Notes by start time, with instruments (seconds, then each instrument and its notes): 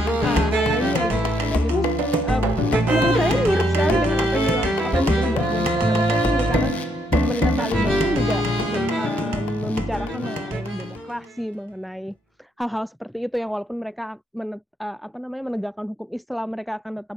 Already playing: upright bass D2, grand piano G#3 G#4
0.07 tenor saxophone A#3, viola A#4, high bongo, high conga, long guiro
0.21 upright bass C#2, grand piano D3 D4, tenor saxophone G#3, viola G#4, high bongo, high conga
0.36 upright bass D2, grand piano G#3 G#4, high bongo, low bongo, high conga, high timbale, low timbale, short guiro, claves
0.51 tenor saxophone A3, viola A4, high bongo, high conga, short guiro
0.66 grand piano D3 D4, high bongo, high conga, long guiro
0.80 grand piano F3 F4, tenor saxophone G3, viola G4, high bongo, high conga
0.95 tenor saxophone F3, viola F4, high bongo, high conga, high timbale, short guiro, claves
1.10 upright bass A1, tenor saxophone E3, grand piano A3 A4, viola E4, high bongo, high conga, high timbale, short guiro
1.25 high bongo, high conga, high timbale, long guiro
1.40 grand piano D4 D5, high bongo, high conga, high timbale, claves
1.54 upright bass D2, high bongo, low bongo, high conga, short guiro
1.69 grand piano F3 F4, high conga, high timbale, short guiro
1.84 high bongo, high conga, high timbale, long guiro, claves
1.99 grand piano D4 D5, high bongo, high conga, high timbale
2.13 high bongo, high conga, high timbale, short guiro
2.28 upright bass A1, grand piano A3 A4, low timbale, short guiro, claves
2.43 high bongo, high conga, low timbale, long guiro
2.57 upright bass A1, grand piano D3 D4, high bongo, high conga, low timbale
2.72 upright bass A#1, grand piano A3 A4, tenor saxophone A3, viola A4, high bongo, low bongo, high conga, low timbale, short guiro, claves
2.87 tenor saxophone C4, viola C5, high bongo, high conga, low timbale, short guiro
3.02 grand piano D3 D4, high bongo, long guiro
3.16 grand piano F3 F4, tenor saxophone G#3, viola G#4, high bongo, high conga
3.31 high bongo, high conga, high timbale, short guiro, claves
3.45 upright bass F2, tenor saxophone G3, grand piano G#3 G#4, viola G4, high bongo, high conga, high timbale, short guiro
3.60 high bongo, high conga, high timbale, long guiro
3.75 tenor saxophone G3, grand piano D4 D5, viola G4, high bongo, high conga, high timbale, claves
3.89 upright bass A1, tenor saxophone F3, viola F4, high bongo, low bongo, high conga, low timbale, short guiro
4.04 grand piano E3 E4, tenor saxophone G3, viola G4, high conga, high timbale, short guiro
4.19 high bongo, high conga, high timbale, long guiro, claves
4.34 tenor saxophone A3, grand piano C#4 C#5, viola A4, high bongo, high conga
4.48 high bongo, high conga, high timbale, short guiro
4.63 upright bass E2, grand piano G3 G4, tenor saxophone G3, viola G4, high timbale, short guiro, claves
4.78 tenor saxophone E3, viola E4, high bongo, high conga, long guiro
4.93 upright bass E2, grand piano C#3 C#4, tenor saxophone F3, viola F4, high bongo, high conga
5.07 upright bass D2, grand piano G3 G4, tenor saxophone G3, viola G4, high bongo, low bongo, high conga, high timbale, short guiro, claves
5.22 tenor saxophone E3, viola E4, high bongo, high conga, short guiro
5.36 grand piano D3 D4, tenor saxophone F3, viola F4, high bongo, high conga, long guiro
5.51 grand piano F3 F4, high bongo, high conga
5.66 high bongo, high conga, high timbale, short guiro, claves
5.80 upright bass A1, grand piano A3 A4, high bongo, high conga, high timbale, short guiro
5.95 high bongo, high conga, high timbale, long guiro
6.10 grand piano D4 D5, high bongo, high conga, high timbale, claves
6.24 upright bass A1, high bongo, low bongo, high conga, short guiro
6.39 grand piano D#3 D#4, high conga, high timbale, short guiro
6.54 upright bass A1, grand piano A3 C4 D#4, low bongo, high conga, high timbale, long guiro, claves
7.12 upright bass D2, grand piano A3 C4 D4, low bongo, high conga, high timbale, long guiro, claves
7.42 upright bass D2, grand piano A3 C4 D4, low bongo, high conga, high timbale, claves
7.57 tenor saxophone D3, viola D4
7.71 upright bass G1, grand piano A#2 A#3 A#4, tenor saxophone E3, viola E4, high bongo, high conga, long guiro
7.86 grand piano D3 D4 F4, tenor saxophone G3, viola G4, high bongo, high conga
8.01 high bongo, high conga, high timbale, short guiro, claves
8.15 upright bass A#1, grand piano D3 D4 F4, tenor saxophone G#3, viola G#4, high bongo, high conga, high timbale, short guiro
8.30 high bongo, high conga, high timbale, long guiro
8.45 grand piano D3 D4 F4, high bongo, high timbale, claves
8.59 upright bass E2, high bongo, low bongo, high conga, low timbale, short guiro
8.74 grand piano A#2 A#3 A#4, tenor saxophone G3, viola G4, high conga, high timbale, short guiro
8.89 tenor saxophone E3, viola E4, high bongo, high conga, high timbale, long guiro, claves
9.04 grand piano D3 D4 E4, tenor saxophone D3, viola D4, high bongo, high conga
9.18 grand piano A#2 A#3 A#4, high bongo, high conga, high timbale, short guiro
9.33 upright bass A1, grand piano D3 D4 E4, high timbale, short guiro, claves
9.48 high bongo, high conga, long guiro
9.63 grand piano D3 D4 E4, high bongo, high conga
9.77 upright bass G1, high bongo, low bongo, high conga, high timbale, low timbale, short guiro, claves
9.92 grand piano A#2 A#3 A#4, tenor saxophone D3, viola D4, high bongo, high conga, short guiro
10.07 grand piano A#2 A#3 A#4, tenor saxophone E3, viola E4, high bongo, high conga, long guiro
10.21 grand piano D3 D4 F4, tenor saxophone G3, viola G4, high bongo, high conga
10.36 high bongo, high conga, high timbale, short guiro, claves
10.51 upright bass A#1, grand piano D3 D4 F4, tenor saxophone A3, viola A4, high bongo, high conga, high timbale, short guiro
10.65 tenor saxophone G#3, viola G#4, high bongo, high conga, high timbale, long guiro
10.80 grand piano D3 D4 F4, high bongo, high conga, high timbale, claves
10.95 upright bass E2, tenor saxophone A#3, viola A#4, high bongo, low bongo, high conga, short guiro
11.10 grand piano A#2 A#3 A#4, high conga, high timbale, short guiro
11.24 tenor saxophone A3, viola A4, high bongo, high conga, high timbale, long guiro, claves
11.39 grand piano D3 D4 E4, high bongo, high conga
11.53 grand piano A#2 A#3 A#4, tenor saxophone G3, viola G4, high bongo, high conga, high timbale, short guiro
11.68 upright bass A1, grand piano D3 D4 E4, tenor saxophone A3, viola A4, high timbale, short guiro, claves
11.83 high bongo, high conga, high timbale, long guiro
11.98 grand piano D3 D4 E4, low bongo, high conga
12.12 upright bass A1, low bongo, high conga, low timbale, short guiro, claves
12.27 grand piano A2 A3 A4, low bongo, high conga, low timbale, short guiro